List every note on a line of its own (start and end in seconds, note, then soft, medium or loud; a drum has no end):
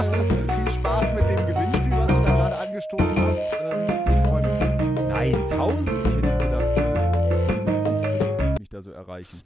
0.00 0.27 F#2 loud
0.00 0.10 D#5 medium
0.12 0.42 A#3 medium
0.12 0.42 A#4 medium
0.12 0.42 C#5 medium
0.12 high conga soft
0.12 high timbale medium
0.12 claves medium
0.12 maracas medium
0.30 1.14 B1 medium
0.30 high bongo medium
0.30 low bongo medium
0.30 high conga medium
0.30 low timbale medium
0.30 short guiro medium
0.30 maracas medium
0.48 0.78 F#3 medium
0.48 0.78 F#4 medium
0.48 0.78 F#5 medium
0.48 high bongo soft
0.48 high conga soft
0.48 high timbale medium
0.48 short guiro medium
0.48 maracas soft
0.66 high bongo medium
0.66 high conga soft
0.66 high timbale medium
0.66 long guiro medium
0.66 claves medium
0.66 maracas medium
0.85 1.14 A#2 medium
0.85 1.14 A#4 medium
0.85 1.14 B4 medium
0.85 1.02 E5 loud
0.85 high conga soft
0.85 high timbale medium
1.02 1.53 D#5 medium
1.02 high bongo medium
1.02 high conga medium
1.02 high timbale medium
1.02 low timbale medium
1.02 short guiro medium
1.02 claves medium
1.02 maracas medium
1.19 1.70 F#2 loud
1.19 1.49 A#2 medium
1.19 1.49 A#4 medium
1.19 1.50 B4 medium
1.19 short guiro medium
1.19 maracas soft
1.37 high bongo medium
1.37 high conga soft
1.37 high timbale medium
1.37 long guiro medium
1.37 maracas medium
1.55 1.85 F#3 medium
1.55 1.85 F#4 medium
1.55 1.86 F#5 medium
1.55 high conga soft
1.73 2.07 C2 loud
1.73 high bongo medium
1.73 low bongo medium
1.73 high conga medium
1.73 high timbale medium
1.73 low timbale medium
1.73 short guiro medium
1.73 claves medium
1.73 maracas medium
1.91 2.06 F#3 loud
1.91 2.06 F#4 medium
1.91 2.07 F#5 medium
1.91 short guiro medium
1.91 maracas soft
2.08 2.23 C2 loud
2.08 2.20 F#4 medium
2.08 2.20 A#4 medium
2.08 2.20 C5 loud
2.08 low bongo loud
2.08 high conga loud
2.08 high timbale loud
2.08 long guiro medium
2.08 claves medium
2.08 maracas medium
2.26 2.40 C2 loud
2.26 2.39 F#4 loud
2.26 2.39 A#4 loud
2.26 2.39 C5 medium
2.26 2.45 E5 loud
2.26 low bongo loud
2.26 high conga loud
2.26 high timbale loud
2.26 long guiro loud
2.26 claves loud
2.26 maracas medium
2.47 2.96 D#5 medium
2.98 3.13 F2 loud
2.98 3.11 D#4 loud
2.98 3.11 F4 loud
2.98 3.11 A4 loud
2.98 low bongo loud
2.98 high conga loud
2.98 high timbale medium
2.98 long guiro loud
2.98 claves medium
2.98 maracas medium
3.16 3.30 F2 loud
3.16 3.29 D#4 medium
3.16 3.29 F4 medium
3.16 3.29 A4 medium
3.16 3.37 C5 loud
3.16 low bongo loud
3.16 high conga loud
3.16 high timbale loud
3.16 long guiro loud
3.16 claves loud
3.16 maracas loud
3.37 3.70 D#5 medium
3.52 high bongo medium
3.52 high conga soft
3.52 high timbale medium
3.52 long guiro medium
3.52 claves medium
3.52 maracas medium
3.71 3.87 G#3 medium
3.71 3.86 G#4 medium
3.71 3.87 C5 medium
3.71 3.81 D#5 medium
3.71 high conga soft
3.71 high timbale medium
3.89 4.04 F3 medium
3.89 4.04 F4 medium
3.89 4.23 F5 loud
3.89 4.05 F5 medium
3.89 high bongo medium
3.89 high conga medium
3.89 high timbale medium
3.89 short guiro medium
3.89 claves medium
3.89 maracas medium
4.06 4.57 C2 loud
4.06 4.37 G#3 medium
4.06 4.37 G#4 medium
4.06 4.37 C5 medium
4.06 high conga soft
4.06 high timbale medium
4.06 short guiro medium
4.06 maracas soft
4.25 4.76 D#5 loud
4.25 high bongo medium
4.25 high conga soft
4.25 long guiro medium
4.25 maracas medium
4.43 4.73 G#3 medium
4.43 4.73 G#4 medium
4.43 4.73 C5 medium
4.43 high conga soft
4.43 high timbale medium
4.43 maracas medium
4.60 5.45 C2 medium
4.60 high bongo medium
4.60 low bongo medium
4.60 high conga medium
4.60 high timbale medium
4.60 low timbale medium
4.60 short guiro medium
4.60 claves medium
4.60 maracas medium
4.79 4.94 D#3 medium
4.79 4.94 D#4 medium
4.79 4.94 D#5 medium
4.79 high conga medium
4.79 high timbale medium
4.79 short guiro medium
4.79 maracas soft
4.96 5.26 D#3 medium
4.96 5.26 D#4 medium
4.96 5.14 C5 medium
4.96 5.26 D#5 medium
4.96 high bongo medium
4.96 high conga soft
4.96 long guiro medium
4.96 maracas medium
5.14 5.48 A#4 medium
5.14 high bongo soft
5.14 high conga soft
5.14 high timbale medium
5.14 claves medium
5.14 maracas medium
5.33 5.48 G3 medium
5.33 5.48 G4 medium
5.33 5.48 A#4 medium
5.33 high bongo medium
5.33 high conga medium
5.33 short guiro medium
5.33 maracas medium
5.51 5.84 F2 medium
5.51 5.81 D#3 medium
5.51 5.81 D#4 medium
5.51 5.81 D#5 medium
5.51 high conga soft
5.51 high timbale medium
5.51 short guiro medium
5.51 maracas soft
5.69 high bongo medium
5.69 high conga soft
5.69 high timbale medium
5.69 long guiro medium
5.69 maracas medium
5.86 6.03 C2 medium
5.86 6.16 A3 medium
5.86 6.17 A4 medium
5.86 6.17 C5 medium
5.86 high bongo soft
5.86 high conga soft
5.86 high timbale medium
5.86 claves medium
6.04 6.89 A#1 medium
6.04 high bongo medium
6.04 low bongo medium
6.04 high conga medium
6.04 low timbale medium
6.04 short guiro medium
6.04 maracas medium
6.23 6.53 D3 medium
6.23 6.53 D4 medium
6.23 6.56 C5 medium
6.23 6.53 D5 medium
6.23 high bongo soft
6.23 high conga medium
6.23 high timbale medium
6.23 short guiro medium
6.23 maracas soft
6.40 high bongo medium
6.40 high timbale medium
6.40 long guiro medium
6.40 claves medium
6.40 maracas medium
6.59 6.74 F3 medium
6.59 6.74 F4 medium
6.59 6.75 A4 medium
6.59 6.96 D5 loud
6.59 high conga soft
6.59 high timbale medium
6.59 maracas medium
6.76 6.92 D3 medium
6.76 6.92 D4 medium
6.76 6.92 D5 medium
6.76 high bongo medium
6.76 high conga medium
6.76 high timbale medium
6.76 short guiro medium
6.76 claves medium
6.76 maracas medium
6.95 7.45 F2 medium
6.95 7.24 F3 medium
6.95 7.25 F4 medium
6.95 7.25 A4 medium
6.95 7.14 F5 loud
6.95 high conga soft
6.95 high timbale medium
6.95 short guiro medium
6.95 maracas soft
7.13 7.19 D5 loud
7.13 high bongo medium
7.13 high conga soft
7.13 long guiro medium
7.13 maracas medium
7.25 7.31 B4 medium
7.30 7.60 F3 medium
7.30 7.60 F4 medium
7.30 7.61 A4 medium
7.30 7.59 C5 medium
7.30 high conga soft
7.30 high timbale medium
7.49 8.33 G#2 medium
7.49 high bongo medium
7.49 low bongo medium
7.49 high conga medium
7.49 high timbale medium
7.49 low timbale medium
7.49 short guiro medium
7.49 claves medium
7.49 maracas medium
7.60 7.67 C5 medium
7.67 7.82 D#3 medium
7.67 7.82 D#4 medium
7.67 8.04 D#5 medium
7.67 7.82 D#5 medium
7.67 high conga medium
7.67 high timbale medium
7.67 short guiro medium
7.67 maracas soft
7.85 8.15 D#3 medium
7.85 8.15 D#4 medium
7.85 8.15 D#5 medium
7.85 high bongo medium
7.85 high conga soft
7.85 long guiro medium
7.85 maracas medium
8.03 8.40 C#5 medium
8.03 high bongo soft
8.03 high conga soft
8.03 high timbale medium
8.03 claves medium
8.03 maracas soft
8.20 8.36 F#3 medium
8.20 8.36 F#4 medium
8.20 8.36 G#4 medium
8.20 high bongo medium
8.20 high conga medium
8.20 short guiro medium
8.20 maracas medium
8.38 8.57 C#2 medium
8.38 8.57 C#3 medium
8.38 8.57 C#4 medium
8.38 8.57 C#5 medium
8.38 8.57 D#5 medium
8.38 high conga soft
8.38 high timbale medium
8.38 short guiro medium
8.38 maracas soft